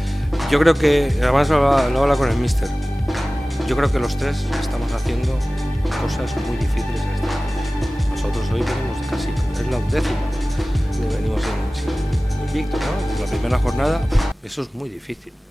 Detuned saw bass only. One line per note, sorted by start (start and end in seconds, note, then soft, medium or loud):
0.00 0.59 G1 medium
0.58 0.91 C2 medium
0.92 1.43 G1 medium
1.44 2.38 G1 loud
2.47 3.35 G1 medium
3.34 3.67 C2 medium
3.68 4.19 G1 medium
4.20 5.14 G1 loud
5.23 6.11 G1 medium
6.10 6.43 C2 loud
6.44 6.95 G1 medium
6.96 7.90 G1 loud
7.99 8.87 G1 loud
8.85 9.19 C2 medium
9.20 9.71 G1 medium
9.72 10.34 G1 loud
10.33 10.74 F1 medium
10.75 11.63 G1 loud
11.61 11.95 C2 medium
11.96 12.46 G1 medium
12.47 13.42 G1 medium
13.51 14.32 G1 loud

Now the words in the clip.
yo creo que además lo hablaba, lo hablaba con el Mister. Yo creo que los tres estamos haciendo cosas muy difíciles en esta categoría. Nosotros hoy venimos de casi es la undécima que venimos sin, sin invictos, ¿no? Desde la primera jornada eso es muy difícil